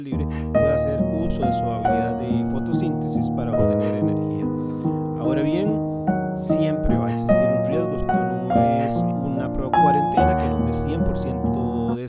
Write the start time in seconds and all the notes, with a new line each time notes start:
0.12 D#2
0.55 A#2 D#5
0.99 F#3
1.42 A#2 F5
1.85 A#3 C#5 F#5
2.30 A#2
2.72 D#3
3.15 A#2
3.53 D#5
3.57 G#2 B4
4.02 D#3
4.42 B3
4.84 D#3
5.25 D#4
5.66 D#3
6.07 F#3 F#5
6.50 D#3 D#5
6.89 A#2
7.29 F#3 D#5
7.72 F#4
8.09 F#5
8.13 F#3
8.50 F5
8.55 A#2 D5
8.95 F3
9.37 D4
9.73 F3 G#5
10.17 D#2 C#5 F#5
10.59 A#2
11.00 F#3
11.44 A#2
11.88 A#3